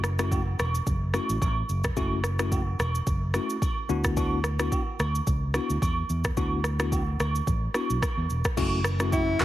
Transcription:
0.00 0.55 F#1 loud
0.00 cross-stick medium
0.04 shaker medium
0.19 0.39 A3 medium
0.19 0.39 C#4 medium
0.19 0.39 E4 medium
0.19 0.39 F#4 medium
0.19 cross-stick loud
0.19 high agogo medium
0.19 shaker medium
0.32 kick loud
0.32 low woodblock medium
0.32 shaker medium
0.59 0.79 E1 medium
0.59 cross-stick medium
0.59 high agogo medium
0.59 shaker soft
0.75 shaker medium
0.87 1.17 F#1 medium
0.87 kick medium
0.87 shaker medium
1.14 1.35 A3 medium
1.14 1.36 C#4 medium
1.14 1.36 E4 medium
1.14 1.36 F#4 medium
1.14 cross-stick medium
1.14 high agogo medium
1.14 shaker medium
1.29 1.38 A1 medium
1.29 shaker medium
1.42 1.61 A1 medium
1.42 kick loud
1.42 high agogo medium
1.42 shaker medium
1.69 1.89 F#1 medium
1.69 shaker medium
1.84 kick medium
1.84 cross-stick loud
1.84 shaker medium
1.97 2.75 F#1 loud
1.97 2.18 A3 medium
1.97 2.18 C#4 medium
1.97 2.18 E4 medium
1.97 2.18 F#4 loud
1.97 kick loud
1.97 high agogo medium
1.97 shaker medium
2.24 cross-stick medium
2.24 shaker medium
2.39 2.59 A3 medium
2.39 2.59 C#4 medium
2.39 2.59 E4 medium
2.39 2.60 F#4 medium
2.39 cross-stick loud
2.39 high agogo medium
2.39 shaker medium
2.52 kick medium
2.52 low woodblock medium
2.52 shaker medium
2.79 2.99 E1 medium
2.79 cross-stick medium
2.79 high agogo medium
2.79 shaker soft
2.95 shaker medium
3.07 3.37 F#1 medium
3.07 kick loud
3.07 shaker medium
3.34 3.56 A3 medium
3.34 3.56 C#4 medium
3.34 3.56 E4 medium
3.34 3.56 F#4 medium
3.34 cross-stick medium
3.34 high agogo medium
3.34 shaker medium
3.50 shaker medium
3.62 kick loud
3.62 high agogo medium
3.62 shaker medium
3.89 4.68 D2 loud
3.89 4.15 B3 medium
3.89 4.15 D4 medium
3.89 4.15 E4 medium
3.89 4.15 F#4 loud
3.89 shaker medium
4.04 kick medium
4.04 cross-stick loud
4.04 shaker medium
4.17 4.38 B3 medium
4.17 4.38 D4 medium
4.17 4.38 E4 medium
4.17 4.38 F#4 loud
4.17 kick loud
4.17 high agogo medium
4.17 shaker medium
4.44 cross-stick medium
4.44 shaker medium
4.59 4.79 B3 medium
4.59 4.79 D4 medium
4.59 4.80 E4 medium
4.59 4.80 F#4 medium
4.59 cross-stick loud
4.59 high agogo medium
4.59 shaker medium
4.72 kick medium
4.72 low woodblock medium
4.72 shaker medium
5.00 5.19 D2 medium
5.00 cross-stick medium
5.00 high agogo medium
5.00 shaker soft
5.15 shaker medium
5.27 5.57 C#2 medium
5.27 kick medium
5.27 shaker medium
5.54 5.76 B3 medium
5.54 5.76 D4 medium
5.54 5.76 E4 medium
5.54 5.76 F#4 medium
5.54 cross-stick medium
5.54 high agogo medium
5.54 shaker medium
5.70 5.79 D2 medium
5.70 shaker medium
5.82 6.02 E2 medium
5.82 kick loud
5.82 high agogo medium
5.82 shaker medium
6.10 6.29 E2 medium
6.10 shaker medium
6.24 kick medium
6.24 cross-stick loud
6.24 shaker medium
6.37 7.16 D2 loud
6.37 6.58 B3 medium
6.37 6.58 D4 medium
6.37 6.58 E4 medium
6.37 6.59 F#4 loud
6.37 kick loud
6.37 high agogo medium
6.37 shaker medium
6.64 cross-stick medium
6.64 shaker medium
6.79 7.00 B3 medium
6.79 7.00 D4 medium
6.79 7.00 E4 medium
6.79 7.00 F#4 medium
6.79 cross-stick loud
6.79 high agogo medium
6.79 shaker medium
6.92 kick medium
6.92 low woodblock medium
6.92 shaker medium
7.20 7.39 D2 medium
7.20 cross-stick medium
7.20 high agogo medium
7.20 shaker soft
7.35 shaker medium
7.47 7.67 A1 medium
7.47 kick loud
7.47 shaker medium
7.74 7.96 B3 medium
7.74 7.96 D4 medium
7.74 7.96 E4 medium
7.74 7.96 F#4 medium
7.74 cross-stick medium
7.74 high agogo medium
7.74 shaker medium
7.90 7.99 B1 medium
7.90 shaker medium
8.02 kick loud
8.02 cross-stick medium
8.02 high agogo medium
8.02 shaker medium
8.17 8.26 E2 medium
8.30 8.41 E1 medium
8.30 shaker medium
8.45 kick medium
8.45 cross-stick loud
8.45 shaker medium
8.57 9.36 F#1 loud
8.57 9.44 E3 medium
8.57 8.78 A3 medium
8.57 9.44 A3 medium
8.57 8.79 C#4 medium
8.57 9.44 C#4 medium
8.57 8.79 E4 medium
8.57 9.44 F#4 medium
8.57 8.79 F#4 loud
8.57 kick loud
8.57 crash loud
8.57 high agogo medium
8.57 shaker medium
8.84 cross-stick loud
8.84 shaker medium
8.99 9.20 A3 medium
8.99 9.20 C#4 medium
8.99 9.20 E4 medium
8.99 9.20 F#4 medium
8.99 cross-stick loud
8.99 high agogo medium
8.99 shaker medium
9.12 9.42 E4 medium
9.12 kick loud
9.12 low woodblock medium
9.12 shaker medium
9.40 9.44 E1 medium
9.40 9.44 F#4 medium
9.40 cross-stick medium
9.40 clap medium
9.40 high agogo medium
9.40 shaker soft

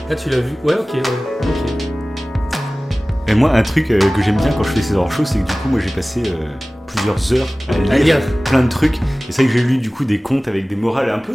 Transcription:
0.00 0.64 C#2 loud
0.00 1.37 F#3 medium
0.00 1.38 B3 medium
0.00 1.39 C#4 medium
0.00 0.66 E4 medium
0.00 0.67 A4 medium
0.32 closed hi-hat medium
0.68 closed hi-hat medium
0.88 1.05 E4 medium
0.88 1.05 G#4 medium
1.05 1.24 G#4 medium
1.05 1.24 B4 medium
1.05 clap loud
1.05 closed hi-hat medium
1.25 1.60 A4 medium
1.25 1.60 C#5 medium
1.39 2.32 C#2 loud
1.39 4.33 E3 medium
1.39 4.34 B3 medium
1.39 kick loud
1.39 closed hi-hat medium
1.39 open hi-hat medium
1.44 4.35 C#4 medium
1.44 4.37 D#4 medium
1.48 4.38 G#4 medium
1.55 closed hi-hat medium
1.67 closed hi-hat medium
1.80 closed hi-hat medium
2.17 closed hi-hat medium
2.35 2.53 C#2 loud
2.35 kick medium
2.53 2.89 C#3 loud
2.53 clap loud
2.53 closed hi-hat medium
2.91 3.09 C#2 loud
2.91 kick loud
2.91 closed hi-hat medium
3.09 3.45 C#2 loud
3.09 kick medium
3.28 closed hi-hat medium
3.46 4.35 C#2 loud
3.46 kick medium
3.65 closed hi-hat medium
4.01 4.20 A5 medium
4.01 clap loud
4.01 closed hi-hat medium
4.21 4.38 F#5 medium
4.35 5.14 C#2 loud
4.35 7.29 E3 medium
4.35 7.30 B3 medium
4.35 kick loud
4.35 closed hi-hat medium
4.39 7.33 D#3 medium
4.39 7.32 C#4 medium
4.39 4.74 E5 medium
4.39 open hi-hat medium
4.44 7.34 G#4 medium
4.51 closed hi-hat medium
4.63 closed hi-hat medium
4.76 closed hi-hat medium
5.13 5.30 C#3 loud
5.13 closed hi-hat medium
5.32 7.13 C#2 loud
5.32 kick loud
5.50 clap loud
5.50 closed hi-hat medium
5.88 closed hi-hat medium
6.24 closed hi-hat medium
6.61 closed hi-hat medium
6.98 clap loud
6.98 closed hi-hat medium
7.17 7.70 C#2 loud
7.17 kick loud
7.35 closed hi-hat medium
7.35 open hi-hat medium
7.48 closed hi-hat medium
7.60 closed hi-hat medium
7.69 8.11 C#2 loud
7.69 9.79 F#3 medium
7.69 9.79 G#3 medium
7.69 kick loud
7.69 closed hi-hat medium
7.73 9.79 B3 medium
7.73 9.79 D#4 medium
7.78 9.79 G#4 medium
8.09 8.27 E2 loud
8.09 closed hi-hat medium
8.28 8.46 C#2 loud
8.28 kick loud
8.46 8.82 E2 loud
8.46 clap loud
8.46 closed hi-hat medium
8.83 9.01 C#2 loud
8.83 kick loud
8.83 closed hi-hat medium
9.02 9.20 C#3 loud
9.02 kick medium
9.21 closed hi-hat medium
9.39 cross-stick loud
9.57 closed hi-hat medium

